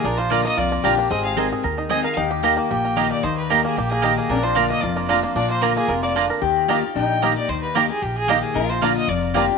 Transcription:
<<
  \new Staff \with { instrumentName = "Fiddle" } { \time 4/4 \key ees \major \tempo 4 = 226 bes'8 c''8 d''8 ees''8 d''4 r4 | ees''8 f''8 r2 ees''8 f''8 | r2 g''4. d''8 | c''8 ces''8 bes'8 aes'8 g'8 aes'8 g'8 aes'8 |
bes'8 c''8 d''8 ees''8 d''4 r4 | d''8 c''8 bes'8 aes'8 bes'8 d''8 r4 | r2 g''4. d''8 | c''8 ces''8 bes'8 aes'8 g'8 aes'8 g'8 aes'8 |
bes'8 c''8 d''8 ees''8 d''4 r4 | }
  \new Staff \with { instrumentName = "Mandolin" } { \time 4/4 \key ees \major r4 <bes f' d'' bes''>8 r4. <bes f' d'' bes''>8 r8 | r4 <c' aes' ees'' aes''>8 r4. <c' aes' ees'' aes''>8 r8 | r4 <bes g' ees'' bes''>8 r4. <bes g' ees'' bes''>8 r8 | r4 <bes g' ees'' bes''>8 r4. <bes g' ees'' bes''>8 r8 |
r4 <bes f' d'' bes''>8 r4. <bes f' d'' bes''>8 r8 | r4 <bes f' d'' bes''>8 r4. <bes f' d'' bes''>8 r8 | r4 <bes g' ees'' bes''>8 r4. <bes g' ees'' bes''>8 r8 | r4 <bes g' ees'' bes''>8 r4. <bes g' ees'' bes''>8 r8 |
r4 <bes f' d'' bes''>8 r4. <bes f' d'' bes''>8 r8 | }
  \new Staff \with { instrumentName = "Resonator guitar played with a steel bar" } { \time 4/4 \key ees \major f'2. g'4 | aes'2.~ aes'8 r8 | g'1~ | g'1 |
d'2. f'4 | f'2.~ f'8 r8 | g'4 f'4 ees'2~ | ees'1 |
f'2. g'4 | }
  \new Staff \with { instrumentName = "Five-string banjo" } { \time 4/4 \key ees \major d'8 f'8 bes'8 bes8 f'8 bes8 d'8 bes8 | c'8 aes'8 bes'8 aes'8 bes'8 ees'8 aes'8 bes'8 | ees'8 g'8 bes'8 bes8 g'8 bes8 ees'8 bes8 | ees'4 bes'8 bes8 g'8 bes8 ees'8 bes8 |
d'8 f'8 bes'8 bes8 f'8 bes8 d'8 bes8 | d'8 bes8 bes'8 bes8 f'8 bes8 d'8 bes'8 | r4 <bes ees' g'>8 r4. <bes ees' g'>8 r8 | r4 <bes ees' g'>8 r4. <bes ees' g'>8 r8 |
r4 <bes d' f'>8 r4. <bes d' f'>8 r8 | }
  \new Staff \with { instrumentName = "Steel-string acoustic guitar" } { \time 4/4 \key ees \major << { r4 <d bes d' f'>8 <d' f'>8 r4 <d bes d' f'>8 <d' f'>8 | r4 <aes c' ees' aes'>4 r4 <aes c' ees' aes'>8 <ees' aes'>8 | r4 <ees bes ees' g'>4 r4 <ees bes ees' g'>4 | r4 <ees bes ees' g'>4 r4 <ees bes ees' g'>4 |
r4 <d bes d' f'>4 r4 <d bes d' f'>8 <d' f'>8 | r4 <d bes d' f'>4 r2 | r4 <ees bes ees' g'>8 <ees' g'>8 r4 <ees bes ees' g'>8 <ees' g'>8 | r4 <ees bes ees' g'>8 <ees' g'>8 r4 <ees bes ees' g'>4 |
r4 <d bes d' f'>4 r4 <d bes d' f'>8 <d' f'>8 | } \\ { bes,2 f,2 | aes,2 ees2 | ees2 bes,2 | ees2 bes,2 |
bes,2 f,2 | bes,2 c4 d4 | ees2 bes,2 | ees2 bes,2 |
bes,2 f,2 | } >> }
  \new Staff \with { instrumentName = "Upright bass" } { \clef bass \time 4/4 \key ees \major bes,,2 c,4 bes,,4 | aes,,2 ees,2 | ees,2 bes,,2 | ees,2 bes,,2 |
bes,,2 f,,2 | bes,,2 f,,2 | ees,2 bes,,2 | ees,2 bes,,2 |
bes,,2 f,,2 | }
>>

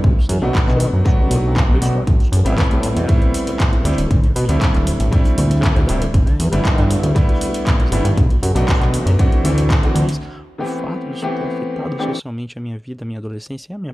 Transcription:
<<
  \new Staff \with { instrumentName = "Grand piano" } { \time 4/4 \key a \dorian \tempo 4 = 118 r8. <fis a b d' fis'>4~ <fis a b d' fis'>16 <fis a b d' fis'>4. <fis a b d' fis'>16 r16 | r8. <g a b c' e'>4~ <g a b c' e'>16 <g a b c' e'>4. <g a c' d' e'>16 r16 | r8. <g a c' d' e'>4~ <g a c' d' e'>16 <g a c' d' e'>4. <g a c' d' e'>16 r16 | r8. <g a b d' e'>4~ <g a b d' e'>16 <g a b d' e'>4. <g a b d' e'>16 r16 |
r8. <fis a b d' fis'>4~ <fis a b d' fis'>16 <e a c' d' fis'>8 <e a c' d' e'>8. <e a c' d' fis'>8 r16 | r8. <e a b c' g'>4~ <e a b c' g'>16 <e a b c' g'>4. <e a c' d' g'>16 r16 | }
  \new Staff \with { instrumentName = "Analog synth bass" } { \clef bass \time 4/4 \key a \dorian b,,16 r16 fis,16 b,,16 r16 b,16 r16 fis,16 r8 b,,8. b,,16 b,16 r16 | a,,16 r16 fis,16 a,,16 r16 a,16 r16 e,16 r4. d,16 d,,16 | d,16 r16 b,16 d,16 r16 d,,16 r16 a,,16 r8 d,8. d,16 d,,16 r16 | g,,16 r16 e,16 g,,16 r16 g,16 r16 d,16 r4. g,,16 g,16 |
b,,16 r16 fis,16 b,,16 r16 b,16 r16 fis,16 r8 d,8. r16 d,16 r16 | r1 | }
  \new DrumStaff \with { instrumentName = "Drums" } \drummode { \time 4/4 bd8 hho8 <hc bd>16 hc16 hho8 bd8 hho8 <hc bd>8 hho8 | <hh bd>16 hh16 hho16 hh16 <hc hh bd>16 hh16 hho16 hh16 <hh bd>16 hh16 hho16 hh16 <hc hh bd>16 hh16 hho16 hh16 | <hh bd>16 hh16 hho16 hh16 <hc hh bd>16 <hc hh>16 hho16 hh16 <hh bd>16 hh16 hho16 hh16 <hc hh bd>16 hh16 hho16 hh16 | <hh bd>16 hh16 hho16 hh16 <hc hh bd>16 hh16 hho16 hh16 <hh bd>16 hh16 hho16 hh16 <hc hh bd>16 hh16 hho16 hh16 |
<hh bd>16 hh16 hho16 hh16 <hc hh bd>16 <hc hh>16 hho16 hh16 <hh bd>16 hh16 hho16 hh16 <hc hh bd>16 hh16 hho16 hh16 | r4 r4 r4 r4 | }
>>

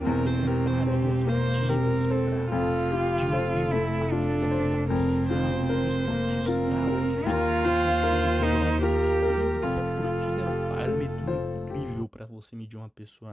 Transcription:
<<
  \new Staff \with { instrumentName = "Viola" } { \time 3/4 \key f \major \tempo 4 = 75 bes'16 c''16 bes'16 c''16 g'8 c''8 bes'8 a'8 | a'8 g'8 a'4 a'4 | bes'8 c''8 c''4 bes'4 | bes'8 c''4. bes'8 bes'8 |
a'2~ a'8. r16 | }
  \new Staff \with { instrumentName = "Upright piano" } { \time 3/4 \key f \major << { r2. | r2. | r2. | r2. |
r4. a'8 c''4 | } \\ { e,8 g'8 c''8 bes8 g'8 c''8 | f,8 f'8 c''8 a8 f'8 c''8 | f,8 f'8 bes'8 bes8 f'8 bes'8 | ees,8 f'8 bes'8 bes8 f'8 bes'8 |
f,8 f'8 g'8 a8 f'8 g'8 | } >> }
  \new Staff \with { instrumentName = "Cello" } { \time 3/4 \key f \major c'4. bes8 c'4 | f'4. e'8 d'4 | c'4. bes8 c'4 | f'4. ees'8 g'4 |
f'2 r4 | }
  \new Staff \with { instrumentName = "Double bass" } { \clef bass \time 3/4 \key f \major e,,2. | f,,2.~ | f,,2. | ees,2. |
f,,2. | }
>>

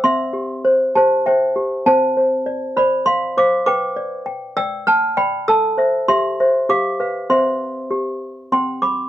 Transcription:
\new Staff \with { instrumentName = "Toy piano" } { \time 3/4 \key c \major \tempo 4 = 99 << { <e'' c'''>4. <c'' a''>8 <c'' g''>4 | <c'' a''>4. <d'' b''>8 <f'' c'''>8 <f'' d'''>8 | <g'' d'''>4. <g'' e'''>8 <a'' f'''>8 <g'' b''>8 | <a'' e'''>4 <e'' c'''>4 <f'' d'''>4 |
<e'' c'''>2 <g'' c'''>8 <b'' d'''>8 | } \\ { c'8 g'8 c''8 g'8 e''8 g'8 | c'8 c''8 d''8 c''8 r8 c''8 | b'8 d''8 g''8 d''8 g''8 d''8 | a'8 <c'' e''>8 g'8 <c'' e''>8 g'8 <b' f''>8 |
<c' c''>4 g'4 c'4 | } >> }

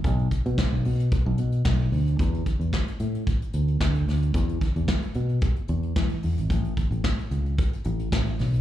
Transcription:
<<
  \new Staff \with { instrumentName = "Fingered electric bass" } { \clef bass \time 4/4 \key e \mixolydian \tempo 4 = 111 b,,8 r16 b,16 r16 b,,16 b,8 r16 b,,16 b,8 b,,8 d,8 | e,8 r16 e,16 r8 a,8 r8 d,8 d,8 d,8 | e,8 r16 e,16 r8 b,8 r8 e,8 e16 r16 e,16 gis,,16 | a,,8 r16 a,,16 r8 cis,8 r8 a,,8 a,,8 b,,8 | }
  \new DrumStaff \with { instrumentName = "Drums" } \drummode { \time 4/4 <hh bd>16 hh16 <hh bd>16 hh16 <bd sn>8 hho16 hh16 <hh bd>8 hh16 hh16 <bd sn>16 hh16 hho16 hh16 | <hh bd>16 hh16 <hh bd>16 hh16 <bd sn>16 hh16 hh16 hh16 <hh bd>16 hh16 hh16 hh16 <bd sn>16 hh16 <hho sn>16 hh16 | <hh bd>16 hh16 <hh bd>16 hh16 <bd sn>16 hh16 hh16 hh16 <hh bd>16 hh16 hh16 hh16 <bd sn>16 hh16 hho16 hh16 | <hh bd>16 hh16 <hh bd>16 hh16 <bd sn>16 hh16 hh16 hh16 <hh bd>16 hh16 hh16 hh16 <bd sn>16 hh16 <hho sn>16 hh16 | }
>>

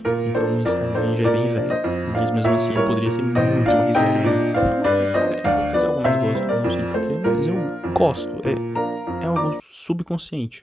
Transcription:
<<
  \new Staff \with { instrumentName = "Upright piano" } { \time 2/4 \key bes \major \tempo 4 = 100 <f' bes'>8 <a' c''>8 <bes' d''>8 <a' c''>8 | <bes' d''>8. <c'' ees''>8. <d'' f''>8 | <des'' fes''>8 <bes' des''>4 <c'' ees''>8 | <d'' f''>8 <ees'' g''>4 <d'' f''>8 |
<b' d''>8 <c'' ees''>8 <d'' f''>8 <b' d''>8 | <c'' e''>8. <bes' d''>8. <a' c''>8 | <f' bes'>2~ | <f' bes'>8 <bes' f'' bes''>4 <d'' bes'' d'''>8 | }
  \new Staff \with { instrumentName = "Upright piano" } { \clef bass \time 2/4 \key bes \major bes,8 <f bes d'>8 f,8 <f bes d'>8 | bes,8 <f bes d'>8 f,8 <f bes d'>8 | bes,8 <g bes fes'>8 bes,8 <a,, a,>8 | <bes, d'>8 <c ees'>8 <bes, d'>8 <a, c'>8 |
g,8 <f b d'>8 d,8 <f b d'>8 | c8 <g bes c'>8 f,8 <f a c'>8 | bes,8 <f bes d'>8 f,8 <f bes d'>8 | bes,8 <f bes d'>8 f,8 <f bes d'>8 | }
>>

